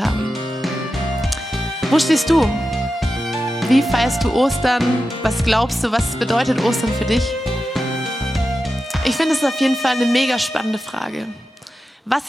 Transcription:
<<
  \new Staff \with { instrumentName = "Violin" } { \time 5/4 \key c \minor \tempo 4 = 101 r4 d''8 f''8 g''4 ees''4 f''4 | g''8 a''16 g''16 f''2 r2 | r4 bes'8 c''4. g''4 f''8 ees''8~ | ees''1 r4 | }
  \new Staff \with { instrumentName = "Harpsichord" } { \time 5/4 \key c \minor f'8 ees'4 ees'4 g'8 c'8 bes4 r8 | f'8 d'4 d'4 f'8 c'8 bes4 r8 | f'8 ees'4 ees'4 g'8 c'8 bes4 r8 | r1 r4 | }
  \new Staff \with { instrumentName = "Picked electric bass" } { \clef bass \time 5/4 \key c \minor c,16 c4~ c16 c,8 r8 bes,,16 r16 c8 r16 c,8. c,16 r16 | bes,,16 bes,4~ bes,16 bes,,8 r8 g,,16 r16 bes,8 r16 bes,,8. bes,,16 r16 | c,16 c4~ c16 c,8 r8 bes,,16 r16 c8 r16 c,8. c,16 r16 | r1 r4 | }
  \new DrumStaff \with { instrumentName = "Drums" } \drummode { \time 5/4 <hh bd>8 hh8 <hh sn>8 <hh sn>8 <hh bd>8 hh8 <hh sn>8 hh8 <hh bd>8 hh8 | <hh bd>8 hh8 <hh sn>8 <hh sn>8 <hh bd>8 hh8 <hh sn>8 hh8 <hh bd>8 hh8 | <hh bd>8 hh8 <hh sn>8 hh8 <hh bd>8 hh8 <hh sn>8 hh8 <hh bd>8 hh8 | <hc bd>4 r4 r4 r4 r4 | }
>>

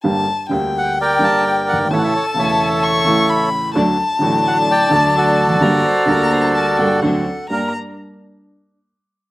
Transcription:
<<
  \new Staff \with { instrumentName = "Violin" } { \time 4/4 \key g \minor \tempo 4 = 129 a''4 g''2. | a''2 cis'''4 b''4 | a''1 | bes''4 bes''4 a''8 g''8 fis''4 |
bes''8 r2. r8 | }
  \new Staff \with { instrumentName = "Bandoneon" } { \time 4/4 \key g \minor << { r4. fis''8 g''8 a''8 g''8 fis''8 | e''32 fis''32 e''16 cis''8 e''2~ e''8 r8 | r4. fis''8 g''8 a''8 d''4~ | d''2. r4 |
bes'8 r2. r8 | } \\ { r2 <bes' d''>2 | <a' cis''>4 <a' cis''>2~ <a' cis''>8 r8 | r2 d''4 <fis' a'>4~ | <fis' a'>2. r4 |
r1 | } >> }
  \new Staff \with { instrumentName = "Clarinet" } { \time 4/4 \key g \minor r1 | r1 | r1 | bes'8 c''8 bes'8 c''8 bes'8 a'4. |
bes'8 r2. r8 | }
  \new Staff \with { instrumentName = "String section" } { \time 4/4 \key g \minor r1 | r1 | <fis a d'>8 r8 <fis a d'>4. <fis a d'>4. | <g bes d'>8 r8 <g bes d'>4. <g bes d'>8 <fis c' d'>8 r8 |
<g bes d'>8 r2. r8 | }
  \new Staff \with { instrumentName = "Grand piano" } { \clef bass \time 4/4 \key g \minor << { <g,, g, d g bes g'>8 r8 <d, d g bes g'>4. <g,, g, d g bes g'>4. | <a,, a, cis e a e'>8 r8 <e,, e, cis e a e'>4. <a,, a, cis e a e'>4. | <d, d fis a fis'>8 r8 <a,, a, d fis a fis'>4. <d, d fis a fis'>4. | <g,, g, d g bes g'>8 r8 <d, d g bes d'>4. <g,, g, d g bes g'>8 <d, d a c' fis'>8 r8 |
<g, bes d' g'>8 r2. r8 | } \\ { r2. r8 r32 fis,,32 g,,32 aes,,32 | r1 | r2. r8 r32 e,32 f,32 fis,32 | r1 |
r1 | } >> }
>>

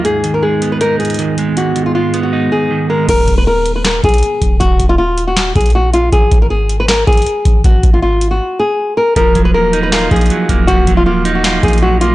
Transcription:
<<
  \new Staff \with { instrumentName = "Nylon-string guitar" } { \time 4/4 \key ees \minor \tempo 4 = 158 aes'8. bes'16 aes'8. ces''16 bes'8 aes'4. | ges'8. f'16 f'8. ges'8. aes'4 bes'8 | bes'8. ces''16 bes'8. ces''16 bes'8 aes'4. | ges'8. f'16 f'8. ges'8. aes'8 ges'8 f'8 |
aes'8. bes'16 aes'8. ces''16 bes'8 aes'4. | ges'8. f'16 f'8. ges'8. aes'4 bes'8 | bes'8. ces''16 bes'8. ces''16 bes'8 aes'4. | ges'8. f'16 f'8. ges'8. aes'8 ges'8 f'8 | }
  \new Staff \with { instrumentName = "Clean electric guitar" } { \clef bass \time 4/4 \key ees \minor aes,8 ees8 aes8 ces'8 ees'8 aes,8 ees8 aes8 | aes,8 ees8 aes8 ces'8 ees'4 ees8 aes8 | r1 | r1 |
r1 | r1 | f8 ges8 bes8 ees'8 f'8 f8 ges8 bes8 | f8 ges8 bes8 ees'8 f'8 f8 ges8 bes8 | }
  \new Staff \with { instrumentName = "Ambient pad" } { \clef bass \time 4/4 \key ees \minor <aes, ees ces' aes'>1~ | <aes, ees ces' aes'>1 | r1 | r1 |
r1 | r1 | r1 | r1 | }
  \new Staff \with { instrumentName = "808-style bass" } { \clef bass \time 4/4 \key ees \minor r1 | r1 | ees,,8 ees,,2 bes,,8 r8 ees,,8 | ees,,8 ees,,2 bes,,4. |
aes,,8 aes,,2 aes,,8 r8 aes,,8 | aes,,8 aes,,4. r2 | ees,,8 ees,,2 bes,,8 r8 ees,,8 | ees,,8 ees,,2 bes,,4. | }
  \new DrumStaff \with { instrumentName = "Drums" } \drummode { \time 4/4 hh8 hh8 r8 hh8 hh8 hh32 hh32 hh32 hh32 hh8 hh8 | hh8 hh8 r8 hh8 r4 r4 | <cymc hh bd>8 <hh bd>8 r8 hh8 <hc hh sn>8 <hh bd>32 hh32 hh32 hh32 hh8 <hh bd>8 | <hh bd>8 <hh bd>8 r8 hh8 <hc hh sn>8 <hh bd>32 hh32 hh32 hh32 r8 hh8 |
<hh bd>8 <hh bd>8 r8 hh8 <hc hh sn>8 <hh bd>32 hh32 hh32 hh32 hh8 <hh bd>8 | <hh bd>8 <hh bd>8 r8 hh8 r4 r4 | <hh bd>8 <hh bd>8 r8 hh8 <hc hh sn>8 <hh bd>32 hh32 hh32 hh32 hh8 <hh bd>8 | <hh bd>8 <hh bd>8 r8 hh8 <hc hh sn>8 <hh bd>32 hh32 hh32 hh32 r8 hh8 | }
>>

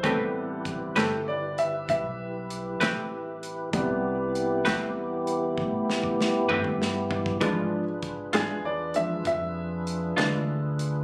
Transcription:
<<
  \new Staff \with { instrumentName = "Tonewheel organ" } { \time 12/8 \key a \minor \tempo 4. = 65 <e' g' b'>1. | <b e' g'>1. | <d' f' gis' b'>1. | }
  \new Staff \with { instrumentName = "Upright piano" } { \time 12/8 \key a \minor a'4 r8 a'8 d''8 e''8 e''2. | r1. | r4. gis'8 d''8 e''8 e''2. | }
  \new Staff \with { instrumentName = "Upright piano" } { \clef bass \time 12/8 \key a \minor <g b c'>1. | <c g b>1. | <f gis d'>8 r2 <f gis d'>8 r2. | }
  \new Staff \with { instrumentName = "Clean electric guitar" } { \time 12/8 \key a \minor <a c' g' b'>8 r4 <a c' g' b'>8 r2 r8 <a c' g' b'>8 r4 | r4. <a c' g' b'>8 r2 r8 <a c' g' b'>8 r4 | <e gis d' f'>8 r4 <e gis d' f'>8 r2 r8 <e gis d' f'>8 r4 | }
  \new Staff \with { instrumentName = "Upright bass" } { \clef bass \time 12/8 \key a \minor a,,4. g,,4. b,,4. a,,4. | c,4. e,4. a,4. g,4. | gis,4. e,4. f,4. d,4. | }
  \new DrumStaff \with { instrumentName = "Drums" } \drummode { \time 12/8 <hh bd>4 <hh bd>8 <hh sn>4 hh8 <hh bd>4 hh8 <hh sn>4 hh8 | <hh bd>4 hh8 <hh sn>4 hh8 bd8 sn16 bd16 sn8 toml16 toml16 sn8 tomfh16 bd16 | <hh bd>4 <hh bd>8 <hh sn>4 hh8 <hh bd>4 hh8 <hh sn>4 hh8 | }
>>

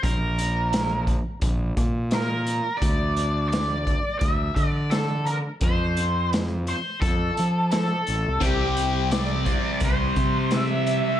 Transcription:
<<
  \new Staff \with { instrumentName = "Lead electric guitar" } { \time 4/4 \key c \mixolydian \tempo 4 = 86 bes'4. r4. bes'4 | d''4 d''4 e''8 d''8 a'8 bes'8 | c''4 r8 c''8 a'4 a'4 | g'4 d''4 c''4 e''4 | }
  \new Staff \with { instrumentName = "Distorted electric guitar" } { \clef bass \time 4/4 \key c \mixolydian r1 | r1 | r1 | <c g c'>4. <c g c'>2~ <c g c'>8 | }
  \new Staff \with { instrumentName = "Fingered electric bass" } { \clef bass \time 4/4 \key c \mixolydian bes,,2 bes,,8 bes,4. | d,2 d,8 d4. | f,2 f,8 f4 a,,16 c,16 | c,2 c,8 c4. | }
  \new DrumStaff \with { instrumentName = "Drums" } \drummode { \time 4/4 <hh bd>8 hh8 <hh sn>8 <hh bd>8 <hh bd>8 <hh bd>8 <hh sn>8 hh8 | <hh bd>8 hh8 <hh sn>8 <hh bd>8 <hh bd>8 <hh bd>8 <hh sn>8 hh8 | <hh bd>8 hh8 <hh sn>8 hh8 <hh bd>8 hh8 <hh sn>8 hh8 | <hh bd>8 hh8 <hh sn>8 <hh bd>8 <hh bd>8 <hh bd>8 <hh sn>8 hh8 | }
>>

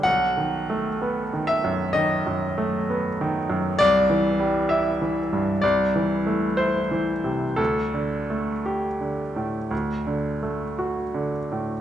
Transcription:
<<
  \new Staff \with { instrumentName = "Grand piano" } { \time 4/4 \key d \mixolydian \tempo 4 = 62 fis''4. e''8 dis''2 | d''4 e''4 d''4 c''4 | a'2.~ a'8 r8 | }
  \new Staff \with { instrumentName = "Grand piano" } { \clef bass \time 4/4 \key d \mixolydian \tuplet 3/2 { b,,8 dis8 a8 b8 dis8 fis,8 dis8 fis,8 a8 b8 dis8 fis,8 } | \tuplet 3/2 { c,8 e8 g8 e'8 e8 g,8 c,8 e8 a8 e'8 e8 c8 } | \tuplet 3/2 { d,8 d8 a8 g'8 d8 a,8 d,8 d8 a8 fis'8 d8 a,8 } | }
>>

